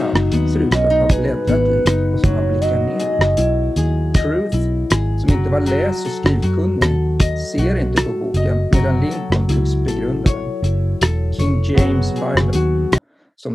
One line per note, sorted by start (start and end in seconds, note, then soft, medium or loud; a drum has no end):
0.00 2.22 F#3 medium
0.00 0.71 D#4 medium
0.13 0.29 F#1 medium
0.13 cross-stick medium
0.32 0.63 D#2 medium
0.32 1.48 B3 medium
0.32 closed hi-hat medium
0.71 1.32 B1 medium
0.71 0.90 C#4 medium
0.71 1.12 D#5 loud
0.71 cross-stick medium
0.71 closed hi-hat soft
0.90 1.85 D#4 soft
1.09 2.65 G#4 medium
1.09 2.24 B4 loud
1.09 kick medium
1.09 closed hi-hat medium
1.47 1.78 G#1 medium
1.47 4.98 B3 medium
1.47 closed hi-hat soft
1.85 2.16 F#1 medium
1.85 3.37 D#4 medium
1.85 cross-stick medium
1.85 closed hi-hat medium
2.23 2.85 F#1 medium
2.23 2.61 F#3 medium
2.23 2.62 C#5 loud
2.23 kick loud
2.23 closed hi-hat soft
2.61 5.29 F#3 medium
2.61 4.14 D#5 loud
2.61 closed hi-hat soft
2.99 3.76 G#4 soft
2.99 closed hi-hat soft
3.19 3.34 F#1 medium
3.19 cross-stick medium
3.37 3.68 B1 medium
3.37 4.52 E4 medium
3.37 closed hi-hat medium
3.76 4.37 D#2 medium
3.76 4.90 G#4 medium
3.76 closed hi-hat soft
4.14 6.08 D#5 medium
4.14 kick medium
4.14 closed hi-hat medium
4.52 4.83 B1 medium
4.52 5.37 E4 medium
4.52 closed hi-hat medium
4.90 5.21 G#1 medium
4.90 5.37 G#4 medium
4.90 cross-stick medium
4.90 closed hi-hat medium
5.28 5.90 F#1 medium
5.28 5.67 F#3 medium
5.28 kick loud
5.28 closed hi-hat medium
5.66 8.73 F#3 medium
5.66 closed hi-hat medium
6.05 6.81 A4 soft
6.05 closed hi-hat soft
6.24 6.39 F#1 medium
6.24 cross-stick medium
6.42 6.74 F#2 medium
6.42 7.58 F#4 medium
6.42 closed hi-hat medium
6.81 7.42 D#2 medium
6.81 7.97 A4 medium
6.81 cross-stick medium
6.81 closed hi-hat soft
7.19 8.34 D#5 medium
7.19 kick medium
7.19 closed hi-hat medium
7.58 8.04 B1 medium
7.58 9.49 F#4 medium
7.58 closed hi-hat soft
7.96 9.12 A4 medium
7.96 cross-stick medium
7.96 closed hi-hat medium
8.34 8.65 F#1 medium
8.34 8.81 D#5 medium
8.34 closed hi-hat soft
8.72 9.03 F#1 loud
8.72 11.77 F#3 medium
8.72 kick loud
8.72 closed hi-hat medium
9.11 9.87 A4 soft
9.11 closed hi-hat soft
9.30 9.45 F#1 medium
9.30 cross-stick medium
9.48 9.87 C#2 medium
9.48 10.62 E4 medium
9.48 closed hi-hat medium
9.87 10.48 A1 medium
9.87 11.01 A4 medium
9.87 closed hi-hat soft
10.26 11.38 C#5 medium
10.26 kick medium
10.26 closed hi-hat medium
10.62 10.93 F#1 medium
10.62 11.85 E4 medium
10.62 closed hi-hat soft
11.01 11.32 E1 medium
11.01 11.85 A4 medium
11.01 cross-stick medium
11.01 closed hi-hat medium
11.38 11.69 F1 medium
11.38 11.85 C#5 medium
11.38 closed hi-hat soft
11.74 12.08 F#1 medium
11.74 12.98 F#3 medium
11.74 12.98 B3 medium
11.74 12.98 F#4 medium
11.74 12.98 G#4 medium
11.74 kick loud
11.78 12.98 F#5 medium
11.78 closed hi-hat medium
12.16 12.93 G#4 medium
12.16 closed hi-hat soft
12.35 12.50 F#1 medium
12.35 cross-stick medium
12.53 12.84 D#2 medium
12.53 12.92 F#4 medium
12.53 closed hi-hat medium
12.92 12.98 B1 medium
12.92 12.98 F#4 medium
12.92 12.98 D#5 medium
12.92 cross-stick medium
12.92 closed hi-hat soft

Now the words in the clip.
hand ser ut att ha bläddrat i och som han blickar ner i. Truth, som inte var läs och skrivkunnig, ser inte på boken medan Lincoln tycks begrunda den. King James Bible, som